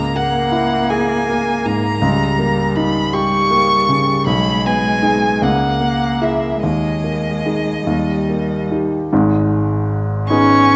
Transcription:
Already playing: grand piano C#2, cello A#3, violin A#5
0.15 grand piano A#3, violin F#5
0.52 grand piano E4
0.89 grand piano G#4, violin G#5
1.29 grand piano A#3
1.65 grand piano G#2, violin A#5
2.02 grand piano C#2, cello G3
2.39 grand piano A#3
2.76 grand piano D#4, violin B5
3.13 cello G3, grand piano G4, violin C#6
3.50 grand piano A#3
3.88 grand piano C#3
4.26 grand piano B1, cello G#3, violin B5
4.65 grand piano B3, violin G#5
5.02 grand piano D#4 G#4
5.42 grand piano C#2, cello A#3, violin F#5
5.80 grand piano A#3
6.21 grand piano E4 G#4, violin E5
6.62 grand piano D#2, cello G#3, violin D#5
7.04 grand piano A#3
7.46 grand piano D#4 G#4
7.87 grand piano D#2, cello G3
8.30 grand piano A#3
8.71 grand piano D#4 G4
9.13 grand piano G#1 G#2
10.28 grand piano B3 D#4 G#4, cello C#4, violin C#6

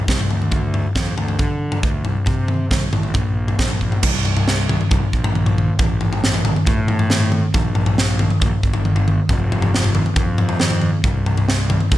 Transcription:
0.08 fingered electric bass C2, kick, snare, floor tom
0.20 floor tom
0.30 fingered electric bass D2, floor tom
0.42 mid tom
0.52 kick, floor tom
0.74 floor tom
0.95 fingered electric bass F2, kick, snare, mid tom
1.18 fingered electric bass D2, floor tom
1.28 floor tom
1.39 fingered electric bass D3, kick, floor tom
1.72 floor tom
1.83 fingered electric bass D2, kick
2.05 fingered electric bass C2, floor tom
2.26 fingered electric bass C3, kick, floor tom
2.48 floor tom, mid tom
2.71 fingered electric bass C2, kick, snare, mid tom
2.93 fingered electric bass A1, floor tom, mid tom
3.03 floor tom
3.14 fingered electric bass A#1, kick, floor tom
3.48 floor tom
3.59 fingered electric bass A#1, kick, snare, floor tom
3.70 floor tom
3.81 kick
3.92 floor tom
4.03 fingered electric bass C2, kick, floor tom, crash
4.25 floor tom
4.37 floor tom
4.48 snare
4.69 floor tom, mid tom
4.81 mid tom
4.91 fingered electric bass C2, kick, floor tom
5.13 fingered electric bass A#1, kick
5.24 floor tom
5.35 mid tom
5.46 floor tom
5.58 mid tom
5.79 fingered electric bass A1, kick, floor tom
6.01 floor tom
6.13 floor tom
6.24 snare
6.34 floor tom
6.45 floor tom, mid tom
6.56 mid tom
6.66 fingered electric bass A2, kick, floor tom
6.88 floor tom
6.99 floor tom
7.10 snare, mid tom
7.20 floor tom
7.32 mid tom
7.54 fingered electric bass A#1, kick, floor tom
7.75 floor tom
7.86 floor tom
7.98 snare
8.19 floor tom, mid tom
8.30 mid tom
8.41 fingered electric bass A#1, kick, floor tom
8.63 fingered electric bass G1, kick
8.73 floor tom
8.85 mid tom
8.96 floor tom
9.08 mid tom
9.29 fingered electric bass F1, kick, floor tom
9.52 floor tom
9.62 floor tom
9.74 snare
9.84 floor tom
9.95 floor tom, mid tom
10.06 mid tom
10.16 fingered electric bass F2, kick, floor tom
10.38 floor tom
10.49 floor tom
10.60 snare, mid tom
10.71 floor tom
10.81 mid tom
11.04 fingered electric bass C2, kick, floor tom
11.26 floor tom
11.37 floor tom
11.49 snare
11.70 floor tom, mid tom
11.81 mid tom
11.92 fingered electric bass C2, kick, floor tom

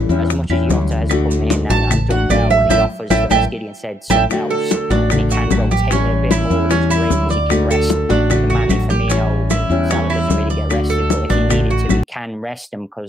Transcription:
0.09 fretless electric bass E2, nylon-string guitar G3 C#4 E4, high bongo, high conga, maracas
0.30 muted nylon-string guitar stroke, high bongo, high conga, maracas
0.49 fretless electric bass E2, nylon-string guitar G3 C#4 E4, high bongo, high conga, claves
0.69 fretless electric bass D2, nylon-string guitar E3 G3 C#4 E4, high bongo, low bongo, high conga, maracas
0.91 maracas
1.10 nylon-string guitar D3 A3 D4 F#4, high bongo, high conga, claves, maracas
1.31 high conga, maracas
1.50 high bongo, high conga, maracas
1.69 fretless electric bass A1, nylon-string guitar A3 D4 F#4, cuban tres A5, high bongo, high conga, maracas
1.90 muted nylon-string guitar stroke, high bongo, high conga, low conga, claves, maracas
2.10 nylon-string guitar A3 D4 F#4, cuban tres F#5, high bongo, high conga
2.29 fretless electric bass A1, nylon-string guitar D3 A3 D4 F#4, cuban tres D5, high bongo, low bongo, high conga, claves, maracas
2.50 cuban tres E5, high conga, maracas
2.69 fretless electric bass A1, nylon-string guitar A3 C#4 E4, cuban tres E5 G5 A5, high bongo, high conga, claves, maracas
3.10 fretless electric bass A1, nylon-string guitar A3 C#4 E4, cuban tres E5 G5 A5, high bongo, high conga, claves, maracas
3.30 fretless electric bass A1, nylon-string guitar A3 C#4 E4, cuban tres E5 G5 A5, high bongo, high conga, claves, maracas
4.10 fretless electric bass A1, nylon-string guitar A3 C#4 E4, cuban tres E5 G5 A5, high bongo, high conga, claves, maracas
4.30 nylon-string guitar D3 A3 D4 F#4, high bongo, high conga, claves, maracas
4.51 cuban tres A4, high conga
4.71 high bongo, high conga, maracas
4.90 fretless electric bass A1, nylon-string guitar A3 D4 F#4, cuban tres D4, high bongo, high conga, maracas
5.10 nylon-string guitar D3 A3 D4 F#4, high bongo, high conga, low conga, claves, maracas
5.30 cuban tres F#4, high bongo, high conga, maracas
5.50 fretless electric bass A1, nylon-string guitar D3 A3 D4 F#4, high bongo, low bongo, high conga, claves, maracas
5.71 cuban tres G4, muted nylon-string guitar stroke, high conga, maracas
5.90 nylon-string guitar E3 G3 C#4 E4, cuban tres C#4, high bongo, maracas
6.12 high conga
6.31 cuban tres E4, high bongo, high conga, claves, maracas
6.50 fretless electric bass E2, nylon-string guitar G3 C#4 E4, high bongo, high conga, maracas
6.70 nylon-string guitar E3 G3 C#4 E4, cuban tres C#4, high bongo, high conga, maracas
6.90 cuban tres E4, high bongo, high conga, claves, maracas
7.09 fretless electric bass D2, nylon-string guitar E3 G3 C#4 E4, high bongo, low bongo, high conga, maracas
7.29 cuban tres D5, muted nylon-string guitar stroke, maracas
7.49 nylon-string guitar D3 A3 D4 F#4, high bongo, high conga, claves, maracas
7.70 cuban tres A4, high conga, maracas
7.90 high bongo, high conga, maracas
8.09 fretless electric bass A1, nylon-string guitar A3 D4 F#4, cuban tres D4, high conga, maracas
8.30 nylon-string guitar D3 A3 D4 F#4, high bongo, high conga, low conga, claves, maracas
8.50 cuban tres F#4, high bongo, high conga, low conga
8.69 fretless electric bass A1, nylon-string guitar D3 A3 D4 F#4, high bongo, low bongo, high conga, claves, maracas
8.90 cuban tres G4, muted nylon-string guitar stroke, high conga, maracas
9.09 nylon-string guitar E3 G3 C#4 E4, cuban tres C#4, high bongo, maracas
9.31 high conga
9.50 cuban tres E4, high bongo, high conga, claves, maracas
9.70 fretless electric bass E2, nylon-string guitar G3 C#4 E4, high bongo, high conga, maracas
9.90 nylon-string guitar E3 G3 C#4 E4, cuban tres C#4, high bongo, high conga, maracas
10.10 cuban tres E4, high bongo, high conga, claves
10.30 fretless electric bass D2, nylon-string guitar E3 G3 C#4 E4, high bongo, low bongo, high conga, maracas
10.50 cuban tres D5, muted nylon-string guitar stroke, maracas
10.69 nylon-string guitar D3 A3 D4 F#4, high bongo, high conga, claves, maracas
10.90 cuban tres A4, high conga
11.10 high bongo, high conga, maracas
11.29 fretless electric bass A1, nylon-string guitar A3 D4 F#4, cuban tres D4, high bongo, high conga, maracas
11.49 nylon-string guitar D3 A3 D4 F#4, high bongo, high conga, low conga, claves, maracas
11.70 cuban tres F#4, high bongo, high conga
11.89 fretless electric bass A1, nylon-string guitar D3 A3 D4 F#4, high bongo, low bongo, high conga, claves, maracas

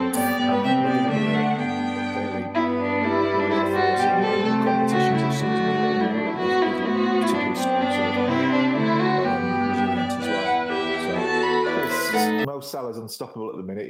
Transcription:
Already playing: viola C4, violin A4
0.14 cello G2, viola B3, violin G4 D5
0.37 cello G2, viola B3, violin G4
0.52 violin B4
0.59 cello C3, viola C4, violin G4
0.64 violin E5
0.86 viola B3, violin D5
1.07 cello D3, viola A3, violin D4 E5
1.34 violin F#5
1.56 cello G2, viola B3, violin D4 G5
2.55 cello G2, viola B3, violin E4 B4
2.79 violin D4
3.04 viola G3, violin E4 B4
3.40 violin D4
3.50 cello G2, viola G3, violin E4 C5
3.74 violin F#4
3.98 cello B2, violin G4
4.21 violin A4
4.44 cello C3, viola A3, violin A4 C5
4.66 violin G4
4.90 cello C#3, violin F#4 E5
5.14 violin E4
5.38 cello D3, viola A3, violin F#4 D5
5.88 cello F#2
6.01 violin E4
6.12 violin D4
6.26 violin E4
6.36 cello G#2, viola B3, violin F#4 B4
6.62 violin E4
6.84 cello A2, violin F#4 C5
7.22 violin E4
7.32 cello F#2, violin D4 D5
7.56 violin C4
7.79 cello G2, viola B3, violin D4 D5
8.17 violin B3
8.27 cello C3, viola C4, violin E4 C5
8.52 violin D4
8.75 cello D3, viola A3, violin E4 C5
9.00 violin F#4
9.22 cello G2, viola B3, violin G4 B4
9.72 violin E5
9.97 violin D5
10.21 cello E2, violin E4 G5, viola B4
10.45 violin F#5
10.69 violin E4 E5, viola G4
10.94 violin G5
11.16 violin F#4 A5, viola A4
11.42 violin B5
11.65 violin E4 D5, viola B4
11.89 violin C5
12.13 cello A2, violin D#4 F#5, viola A4
12.38 violin E5

